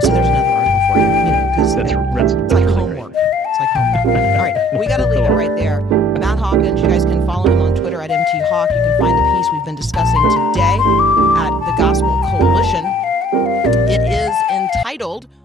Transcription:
0.03 0.31 A#1 loud
0.03 0.65 G3 medium
0.03 0.65 C4 medium
0.03 0.66 F4 medium
0.03 0.11 A4 medium
0.03 2.21 G5 loud
0.10 0.69 A#4 medium
0.66 1.21 G1 medium
0.95 1.41 E3 medium
0.95 1.41 A3 medium
0.95 1.42 D4 medium
0.95 1.42 G4 medium
1.28 1.71 C2 medium
1.57 1.96 E3 medium
1.57 1.96 A3 medium
1.57 1.97 D4 medium
1.57 1.97 G4 medium
1.57 1.87 A5 medium
1.77 1.88 A#1 medium
1.89 2.33 C2 medium
1.89 2.18 G5 medium
2.19 2.50 E3 medium
2.19 2.51 A3 medium
2.19 2.51 D4 medium
2.19 2.51 G4 medium
2.19 2.48 E5 medium
2.39 2.50 G1 medium
2.49 2.79 F1 loud
2.49 2.88 G3 medium
2.49 2.89 C4 medium
2.49 2.89 F4 medium
2.49 2.89 A#4 medium
3.15 3.34 D#5 loud
3.33 3.46 F5 medium
3.45 3.77 A5 loud
3.75 4.19 A#1 medium
3.75 3.95 G5 medium
3.94 4.06 F5 medium
4.04 4.43 G3 medium
4.04 4.43 C4 medium
4.04 4.43 F4 medium
4.04 4.44 A#4 medium
4.04 4.57 F5 loud
4.24 4.35 G1 medium
4.55 4.88 D#5 medium
4.86 4.97 A1 medium
4.86 5.79 D5 medium
4.99 5.26 A#1 loud
5.29 5.89 A3 medium
5.29 5.90 D4 medium
5.29 5.90 G4 medium
5.29 6.18 B4 medium
5.60 6.16 G1 medium
5.90 6.29 E3 medium
5.90 6.29 A3 medium
5.90 6.29 D4 medium
5.90 6.30 G4 medium
6.23 6.66 C2 medium
6.52 6.81 E3 medium
6.52 6.82 A3 medium
6.52 6.82 D4 medium
6.52 6.83 G4 medium
6.72 6.83 A#1 medium
6.83 7.28 C2 loud
6.83 7.21 E3 medium
6.83 7.22 A3 medium
6.83 7.22 D4 medium
6.83 7.22 G4 medium
7.33 7.45 G1 medium
7.44 7.74 F1 loud
7.44 7.90 G3 medium
7.44 7.91 C4 medium
7.44 7.91 F4 medium
7.44 7.91 A#4 loud
8.09 8.42 F5 loud
8.40 8.73 D#5 medium
8.70 9.13 A#1 medium
8.70 9.03 D5 loud
8.99 9.38 G3 medium
8.99 9.38 C4 medium
8.99 9.38 F4 medium
8.99 9.39 A#4 medium
8.99 9.63 A#5 loud
9.19 9.30 D2 medium
9.81 9.92 A1 medium
9.94 10.21 A#1 loud
9.94 10.18 A5 loud
10.16 10.38 C6 loud
10.23 10.84 A3 medium
10.23 10.84 D4 medium
10.23 10.85 G4 medium
10.23 11.12 B4 medium
10.37 10.56 A#5 medium
10.55 11.11 G1 loud
10.55 10.75 B5 loud
10.78 11.01 C6 loud
10.85 11.09 E3 medium
10.85 11.09 A3 medium
10.85 11.09 D4 medium
10.85 11.09 G4 medium
10.99 11.42 D6 loud
11.16 11.61 C2 medium
11.16 11.55 E3 medium
11.16 11.55 A3 medium
11.16 11.55 D4 medium
11.16 11.55 G4 medium
11.40 11.60 A#5 medium
11.60 11.82 A5 medium
11.66 11.78 A#1 medium
11.78 12.23 C2 loud
11.78 12.02 E3 medium
11.78 12.02 A3 medium
11.78 12.02 D4 medium
11.78 12.02 G4 medium
11.78 12.00 G5 medium
12.02 12.24 A#5 medium
12.23 12.44 G5 medium
12.28 12.39 G1 medium
12.39 12.68 F1 loud
12.39 12.63 G3 medium
12.39 12.64 C4 medium
12.39 12.64 F4 medium
12.39 12.64 A#4 medium
12.39 12.65 A#5 loud
12.64 12.83 A5 medium
12.83 13.05 G5 medium
13.04 13.23 F5 loud
13.22 13.26 F#5 medium
13.22 13.47 G5 medium
13.32 13.56 G3 medium
13.32 13.56 C4 medium
13.32 13.57 F4 medium
13.32 13.57 A#4 medium
13.46 13.67 F5 medium
13.64 14.08 A#1 loud
13.64 14.02 G3 medium
13.64 14.02 C4 medium
13.64 14.03 F4 medium
13.64 14.03 A#4 medium
13.64 13.88 D5 loud
13.87 14.08 D#5 medium
14.07 14.29 F5 medium
14.13 14.25 D2 medium
14.28 14.50 A5 loud
14.49 14.71 G5 medium
14.69 14.83 F5 medium
14.75 14.83 A1 medium

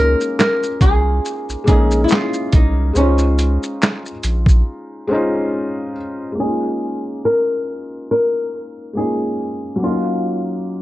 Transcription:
0.00 0.15 C#2 loud
0.00 0.64 G#3 medium
0.00 0.65 A#3 medium
0.00 0.66 C#4 medium
0.00 0.67 D#4 medium
0.00 0.68 F4 medium
0.00 0.38 A#4 medium
0.21 shaker soft
0.39 0.81 A#4 loud
0.39 snare loud
0.39 clap medium
0.39 shaker medium
0.63 shaker soft
0.81 1.20 C2 medium
0.81 1.67 G#4 loud
0.81 kick loud
0.81 closed hi-hat medium
0.81 shaker soft
1.25 shaker medium
1.49 1.56 A#1 soft
1.49 shaker soft
1.64 2.49 G#3 medium
1.64 2.50 A#3 medium
1.64 2.51 C#4 medium
1.64 kick medium
1.64 closed hi-hat medium
1.64 shaker soft
1.68 2.07 A#1 loud
1.68 2.52 D#4 medium
1.68 2.04 G#4 medium
1.68 2.53 G#4 medium
1.91 shaker soft
2.04 2.10 E4 medium
2.09 2.50 F4 medium
2.09 snare loud
2.09 clap medium
2.09 shaker medium
2.34 shaker soft
2.53 2.92 C2 medium
2.53 2.97 D#4 medium
2.53 kick medium
2.53 closed hi-hat medium
2.53 shaker soft
2.94 3.58 C#2 loud
2.94 4.08 G#3 medium
2.94 4.09 C#4 medium
2.94 5.92 C#4 medium
2.94 4.09 C5 medium
2.94 shaker medium
2.99 4.10 D#4 medium
2.99 4.11 F4 medium
3.19 shaker soft
3.39 closed hi-hat medium
3.39 shaker soft
3.63 shaker soft
3.82 snare medium
3.82 clap medium
3.82 shaker medium
4.06 shaker soft
4.23 4.63 A#1 medium
4.23 closed hi-hat medium
4.23 shaker medium
4.46 kick medium
4.46 shaker medium
5.07 5.92 G#3 medium
5.07 5.94 C#4 medium
5.07 5.93 C5 medium
5.13 5.95 D#4 medium
5.13 5.96 F4 medium
6.32 8.88 G#3 medium
6.32 8.90 A#3 soft
6.39 8.92 C#4 medium
6.39 8.93 D#4 soft
6.39 7.21 G#4 medium
6.46 8.95 F4 medium
7.25 8.10 A#4 loud
8.11 8.92 A#4 loud
8.93 9.80 G#3 soft
8.93 9.78 A#3 soft
8.93 9.81 C#4 soft
8.97 9.83 D#4 soft
8.97 9.84 F4 soft
8.97 9.83 G#4 medium
9.76 10.82 F#3 medium
9.76 10.82 A#3 medium
9.82 10.82 C#4 soft
9.82 10.82 D#4 soft
9.82 10.82 F4 medium
9.90 10.82 F4 medium

